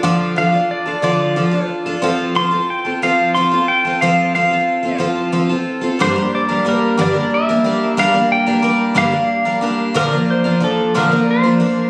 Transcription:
X:1
M:6/8
L:1/16
Q:3/8=61
K:Gm
V:1 name="Pedal steel guitar"
g2 f2 d2 d4 z2 | z2 c'2 g2 f2 c'2 g2 | f2 f4 z6 | c2 d2 B2 d2 =e4 |
f2 g4 f4 z2 | B2 c2 A2 B2 c4 |]
V:2 name="Twelve-string acoustic guitar"
[D,F,DFA]2 [F,DFA] [DFA]2 [DFA] [D,F,DFA]2 [F,DFA] [DFA]2 [DFA] | [F,CFA]2 [F,CFA] [CFA]2 [CFA] [F,CFA]2 [F,CFA] [CFA]2 [CFA] | [F,CFA]2 [F,CFA] [CFA]2 [CFA] [F,CFA]2 [F,CFA] [CFA]2 [CFA] | [G,,D,G,B,DB] [G,B,DB]2 [G,B,DB] [G,B,DB]2 [G,,D,G,B,DB] [G,B,DB]2 [G,B,DB] [G,B,DB]2 |
[G,,D,G,B,DB] [G,B,DB]2 [G,B,DB] [G,B,DB]2 [G,,D,G,B,DB] [G,B,DB]2 [G,B,DB] [G,B,DB]2 | [B,,D,F,B,DB] [F,B,DB]2 [F,B,DB] [F,B,D]2 [B,,D,F,B,DB] [F,B,DB]2 [F,B,DB] [F,B,DB]2 |]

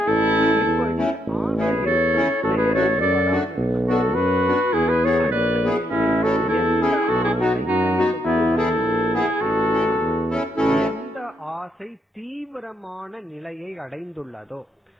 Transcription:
X:1
M:2/4
L:1/16
Q:"Swing" 1/4=103
K:A
V:1 name="Flugelhorn"
A6 z2 | z2 B2 c4 | A B c2 d3 z | z2 A2 B4 |
G B c2 d3 z | E2 A2 A2 G2 | A G F2 F3 z | E2 A4 G2 |
A6 z2 | A2 z6 |]
V:2 name="Clarinet"
E6 z2 | z2 G2 A4 | F G A2 A3 z | z2 F2 F4 |
E G A2 B3 z | C2 F2 E2 E2 | F E ^D2 D3 z | B,2 E4 E2 |
F6 z2 | F2 z6 |]
V:3 name="Accordion"
z2 [A,CE]2 z2 [A,CE]2 | z2 [A,CE]2 z2 [A,CE]2 | z2 [A,DF]2 z2 [A,DF]2 | z2 [B,DF]2 z2 [B,DF]2 |
z2 [B,EG]2 z2 [B,EG]2 | z2 [CEA]2 z2 [CEA]2 | z2 [B,^DF]2 z2 [B,DF]2 | z2 [B,EG]2 z2 [B,EG]2 |
z2 [CEA]2 z2 [CEA]2 | [CEA]2 z6 |]
V:4 name="Tuba" clef=bass
A,,,4 E,,4 | A,,,4 E,,4 | A,,,4 F,,4 | B,,,4 F,,4 |
E,,4 _B,,,4 | A,,,4 E,,4 | B,,,4 F,,4 | E,,4 _B,,,4 |
A,,,4 E,,4 | A,,,2 z6 |]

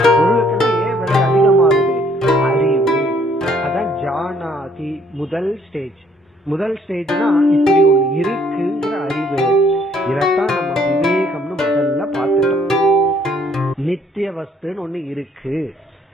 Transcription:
X:1
M:3/4
L:1/16
Q:1/4=53
K:F
V:1 name="Lute"
B2 A2 G2 F2 E2 E2 | F8- F2 z2 | [K:Dm] D2 G2 F2 A F G2 E ^F | F D E2 D4 G2 F2 |]
V:2 name="Lute" clef=bass
[B,,F,G,]4 [C,F,A,]4 [C,G,B,]4 | [F,,F,A,]12 | [K:Dm] F,4 D,4 E,2 ^F,2 | F,4 A,2 G, F, E,2 D, C, |]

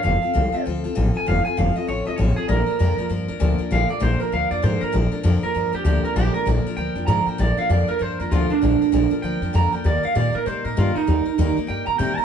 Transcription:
X:1
M:4/4
L:1/8
Q:"Swing" 1/4=196
K:Bb
V:1 name="Clean electric guitar"
f4 z3 _a | f _a f e _d e d _A | B4 z4 | f d c B f d c B |
z3 B2 G G B | G B z2 g2 b g | d f d B c B F D- | D3 z g2 b g |
d f d B c B F E- | E3 z g b g b |]
V:2 name="Steel-string acoustic guitar"
[F,CFA] [CFA] [F,CFA] [CFA] [F,CFA] [CFA] [F,CFA] [CFA] | [F,CFA] [CFA] [F,CFA] [CFA] [F,CFA] [CFA] [F,CFA] [CFA] | [B,,D,F,B,DB] [F,B,DB] [B,,D,F,B,DB] [F,B,DB] [F,B,DB] [F,B,DB] [B,,D,F,B,DB] [F,B,DB] | [B,,D,F,B,DB] [F,B,DB] [B,,D,F,B,DB] [F,B,DB] [F,B,DB] [F,B,DB] [B,,D,F,B,DB] [F,B,DB] |
[B,,D,F,B,DB] [F,B,DB] [B,,D,F,B,DB] [F,B,DB] [F,B,DB] [F,B,DB] [B,,D,F,B,DB] [F,B,DB] | [B,,D,F,B,DB] [F,B,DB] [B,,D,F,B,DB] [F,B,DB] [F,B,DB] [F,B,DB] [B,,D,F,B,DB] [F,B,DB] | [B,,D,F,B,DB] [F,B,DB] [B,,D,F,B,DB] [F,B,DB] [F,B,DB] [F,B,DB] [B,,D,F,B,DB] [F,B,DB] | [B,,D,F,B,DB] [F,B,DB] [B,,D,F,B,DB] [F,B,DB] [F,B,DB] [F,B,DB] [B,,D,F,B,DB] [F,B,DB] |
[E,G,B,EB] [B,EB] [E,G,B,EB] [B,EB] [G,B,EB] [B,EB] [E,G,B,EB] [B,EB] | [E,G,B,EB] [B,EB] [E,G,B,EB] [B,EB] [G,B,EB] [B,EB] [E,G,B,EB] [B,EB] |]
V:3 name="Upright bass" clef=bass
F,,, z C,, z D,, C,, A,,, z | F,,, z F,,, z A,,, C,, A,,, z | B,,, z F,, z G,, F,, D,, z | B,,, z B,,, z D,, F,, _A,, z |
B,,, z F,, z G,, F,, D,, z | B,,, z B,,, z D,, F,, _A,, z | B,,, z F,, z G,, F,, D,, z | B,,, z B,,, z D,, F,, F,, z |
E,, z B,, z C, B,, G,, z | E,, z E,, z G,, B,, C, z |]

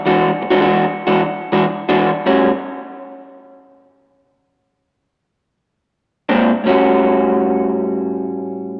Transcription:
X:1
M:4/4
L:1/16
Q:"Swing" 1/4=109
K:Amix
V:1 name="Clean electric guitar"
[E,^G,DF] z2 [E,G,DF] [E,G,DF] z2 [E,G,DF] z2 [E,G,DF] z2 [E,G,DF] z2 | [A,,G,CF] z12 z3 | z12 z [_B,,_A,=CD] z2 | [A,,G,CF]16 |]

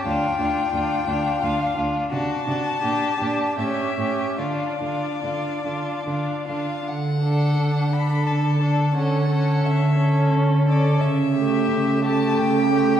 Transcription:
X:1
M:3/4
L:1/8
Q:1/4=87
K:Dm
V:1 name="Violin"
g4 f z | a4 e2 | d4- d f | [K:D] f3 b a2 |
f2 e2 z d | e3 a g2 |]
V:2 name="Violin"
F F F F F F | ^F F G G G G | F F F F F F | [K:D] z A2 A2 A |
A A2 A2 A | z G2 G2 G |]
V:3 name="Viola"
D D D D D D | D D D D ^C C | D D D D D D | [K:D] z D2 D2 D |
C C2 C2 C | z A,2 A,2 A, |]
V:4 name="Cello" clef=bass
D,, D,, D,, D,, D,, D,, | C, C, B,, B,, A,, A,, | D, D, D, D, D, D, | [K:D] D,2 D,2 D,2 |
D,2 D,2 D,2 | C,2 C,2 C,2 |]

